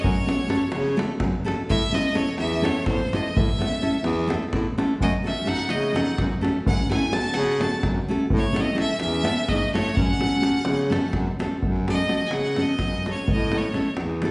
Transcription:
0.01 F#2 C#5, davul low
0.16 davul high
0.26 A3 C#4 F#4 A4, davul high
0.48 A3 C#4 F#4 A4, davul high
0.71 C#3, davul high
0.87 davul high
0.96 A3 C#4 F#4 A4, davul high
1.19 F#2, davul high, davul low
1.34 davul high
1.44 A3 C#4 F#4 A4, davul high
1.68 A2 E5, davul low
1.82 davul high
1.91 A3 C#4 E4 A4 D#5, davul high
2.14 A3 C#4 E4 A4 C#5, davul high
2.36 E2 E5, davul high
2.51 davul high
2.62 A3 C#4 E4 A4 C#5, davul high
2.86 A2 C5, davul high, davul low
3.13 A3 C#4 E4 A4 D#5, davul high
3.36 A2 E5, davul low
3.49 davul high
3.58 A3 C#4 E4 A4, davul high
3.73 davul high
3.82 A3 C#4 E4 A4
3.94 davul high
4.02 E2, davul high
4.17 davul high
4.27 A3 C#4 E4 A4, davul high
4.43 davul high
4.51 A2, davul high, davul low
4.78 A3 C#4 E4 A4, davul high
5.00 F#2 A3 D#5, davul low
5.14 davul high
5.23 A3 C#4 F#4 A4 E5
5.27 C#4, davul high
5.45 A3 C#4 F#4 A4 F#5, davul high
5.49 D#4
5.69 C#3 A3 D#5, davul high
5.83 davul high
5.93 A3 C#4 D#4 F#4 A4 F#5, davul high
6.18 F#2, davul high, davul low
6.32 davul high
6.41 A3 C#4 F#4 A4, davul high
6.66 F#2 C#4 F#5, davul low
6.79 davul high
6.89 A3 C#4 E4 F#4 A4 G#5, davul high
7.11 A3 C#4 F#4 A4 A5, davul high
7.16 F#4
7.34 C#3 C#4 F#5, davul high
7.47 davul high
7.59 A3 C#4 F#4 A4 A5, davul high
7.64 F#4
7.83 F#2, davul high, davul low
7.98 davul high
8.08 A3 C#4 F#4 A4
8.30 A2, davul low
8.36 A3 C#5
8.44 davul high
8.53 A3 C#4 E4 A4, davul high
8.60 C4 D#5
8.75 A3 C#4 E4 A4, davul high
8.80 C#4 E5
9.00 E2 C#4 E5, davul high
9.12 davul high
9.23 A3 C#4 E4 A4, davul high
9.48 G#2 A3 D#5, davul high, davul low
9.63 davul high
9.74 A3 C#4 E4 A4 C#5, davul high
9.95 F#2 C#4 F#5, davul low
10.10 davul high
10.19 A3 C#4 F#4 A4, davul high
10.33 davul high
10.40 A3 C#4 F#4 A4, davul high
10.54 davul high
10.64 C#3, davul high
10.90 A3 C#4 F#4 A4, davul high
11.03 davul high
11.13 F#2, davul high, davul low
11.27 davul high
11.39 A3 C#4 F#4 A4, davul high
11.52 davul high
11.61 F#2, davul low
11.76 davul high
11.88 A3 C#4 F#4 A4 D#5, davul high
11.99 davul high
12.08 A3 C#4 F#4 A4, davul high
12.21 davul high
12.26 C#3 G#5
12.31 F#5, davul high
12.44 davul high
12.56 A3 C#4 F#4 A4, davul high
12.61 D#5
12.68 davul high
12.79 F#2, davul high, davul low
12.93 davul high
13.06 A3 C#4 F#4 A4, davul high
13.11 C#5
13.28 A2, davul low
13.33 D#5
13.40 davul high
13.51 A3 C#4 E4 A4, davul high
13.57 C#5
13.64 davul high
13.73 A3 C#4 E4 A4, davul high
13.86 davul high
13.97 E2, davul high
14.10 davul high
14.22 A3 C#4 E4 A4, davul high

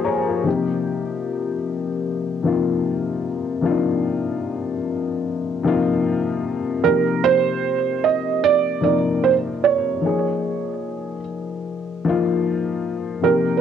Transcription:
Already playing: F3 A#3 D#4 F4 G4 G#4 A#4 C5 D#5 F5 G5 G#5
0.04 G#4 C#5 A#5
0.28 F4 A#4
0.43 C3 F3 A#3 D#4
0.48 G4
2.43 C3 F3 A#3 D#4
2.47 F4
3.61 C3 F3 A#3 D4
3.65 F4
3.71 D#4
5.63 C3 F3 A#3 D#4
5.68 F4
6.83 C3 F3 A#3 D#4 A#4
6.87 G4
7.24 C5
8.04 D#5
8.44 D5
8.81 C3 F3 A#3 D#4 D5
8.85 A#4
9.24 C5
9.64 C#5
10.02 F3 A#3 D#4
10.06 G#4
12.05 F3 A#3 D#4
12.09 F4
13.21 C3 F3 A#3 D#4 A#4
13.26 G4
13.57 B4

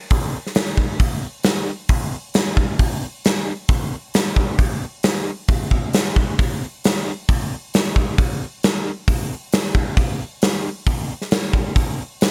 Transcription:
0.10 kick, open hi-hat
0.47 snare
0.55 snare, open hi-hat
0.77 kick
1.00 kick, open hi-hat
1.43 snare, open hi-hat
1.89 kick, open hi-hat
2.34 snare, open hi-hat
2.57 kick
2.79 kick, open hi-hat
3.25 snare, open hi-hat
3.68 kick, open hi-hat
4.14 snare, open hi-hat
4.36 kick
4.59 kick, open hi-hat
5.03 snare, open hi-hat
5.48 kick, open hi-hat
5.71 kick
5.93 snare, open hi-hat
6.16 kick
6.39 kick, open hi-hat
6.84 snare, open hi-hat
7.29 kick, open hi-hat
7.74 snare, open hi-hat
7.96 kick
8.18 kick, open hi-hat
8.63 snare, open hi-hat
9.08 kick, open hi-hat
9.52 snare, open hi-hat
9.75 kick
9.97 kick, open hi-hat
10.42 snare, open hi-hat
10.87 kick, open hi-hat
11.22 snare
11.31 snare, open hi-hat
11.53 kick
11.76 kick, open hi-hat
12.21 snare, open hi-hat

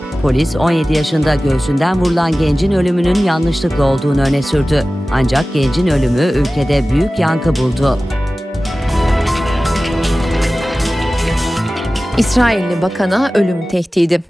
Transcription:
Already playing: F#3 B3 D4 A4
0.01 D4 F#4 A4 B4, muted fingered electric bass stroke
0.12 F#1 F#3 B3 D4 E4, kick, closed hi-hat
0.29 kick, closed hi-hat
0.40 A1, closed hi-hat
0.67 D4 F#4 A4 B4 C#5 A5, closed hi-hat
0.84 A4 F#5, kick, closed hi-hat
0.95 F#4 D5, snare, closed hi-hat
1.12 D4 B4
1.22 A1 G3 B3 C#4 D4 G4 A4 B4, kick, closed hi-hat
1.29 D4
1.39 closed hi-hat
1.49 D4 G4 A4 B4, kick, closed hi-hat
1.77 closed hi-hat
1.94 A1, kick, closed hi-hat
2.05 snare, closed hi-hat
2.22 muted fingered electric bass stroke
2.32 E2 G3 B3 D4 G4 A4 B4, kick, snare, closed hi-hat
2.49 kick, closed hi-hat
2.60 D2, closed hi-hat
2.88 closed hi-hat
3.04 G3 B3 D4 F#4 G4 A4 B4, kick, closed hi-hat
3.15 snare, closed hi-hat
3.43 kick, closed hi-hat
3.59 closed hi-hat
3.70 A1 G3 B3 D4 G4 A4 B4, kick, closed hi-hat
3.98 closed hi-hat
4.14 G1, kick, closed hi-hat
4.25 snare, closed hi-hat
4.42 D4 G4 A4 B4, muted fingered electric bass stroke
4.53 E2 G3 B3 D4 A4, kick, closed hi-hat
4.69 kick, closed hi-hat
4.81 G2, closed hi-hat
5.08 D4 G4 A4 B4, kick, closed hi-hat
5.24 G3 B3 D4 A4, kick, closed hi-hat
5.35 snare, closed hi-hat
5.63 D4 G4 A4 B4, kick, snare, closed hi-hat
5.79 closed hi-hat
5.90 A1 G3 B3 D4 A4 D5, kick, closed hi-hat, crash
6.07 closed hi-hat
6.18 closed hi-hat
6.34 B1 D4 G4 A4 B4, kick, closed hi-hat
6.45 A1 F#5, snare, closed hi-hat
6.62 closed hi-hat
6.73 kick, open hi-hat
6.89 B1 D4 G4 A4 B4, kick, closed hi-hat
7.00 E5, closed hi-hat
7.17 A2, closed hi-hat
7.28 G3 B3 D4 G4 A4 B4 D5, closed hi-hat
7.44 A1, kick, closed hi-hat
7.55 snare, closed hi-hat
7.72 B1, closed hi-hat
7.83 G1 G3 D4 F#4 B4, kick, open hi-hat
7.99 F#1, closed hi-hat
8.10 G1 D4 F#4 G4 B4 D5, kick, closed hi-hat
8.27 closed hi-hat
8.38 closed hi-hat
8.54 A1, kick, closed hi-hat
8.65 G1 F#5, snare, closed hi-hat
8.82 closed hi-hat
8.93 E1 G#3 E4 F#4 D5, kick, open hi-hat
9.09 kick, closed hi-hat
9.21 E5, closed hi-hat
9.37 E2, closed hi-hat
9.48 G#3 E4 F#4 D5, kick, closed hi-hat
9.65 E1, kick, closed hi-hat
9.76 snare, closed hi-hat
9.92 F#1, closed hi-hat
10.03 G1 E4 F#4 G#4 D5, kick, open hi-hat
10.20 G#1, closed hi-hat
10.30 A1 A3 D4 G4 B4 E5, kick, closed hi-hat
10.47 closed hi-hat
10.58 closed hi-hat
10.74 B1 D4 G4 A4 B4, kick, closed hi-hat
10.85 A1 A5, snare, closed hi-hat
11.02 closed hi-hat
11.13 B5, kick, open hi-hat
11.30 B1 D4 G4 A4 B4, kick, closed hi-hat
11.41 B5, muted fingered electric bass stroke, closed hi-hat
11.57 A2, closed hi-hat
11.68 A3 C#4 D4 G4 A4 B4 G5, closed hi-hat
11.75 D4
11.85 A1, kick, closed hi-hat
11.96 snare, closed hi-hat
12.12 B1, closed hi-hat
12.23 G1 G3 D4 F#4 B4, kick, open hi-hat
12.40 F#1, closed hi-hat
12.50 D4 F#4 G4 B4 D5
13.06 F#5
13.33 G3 E4 F#4 A#4 E5
13.62 F#5

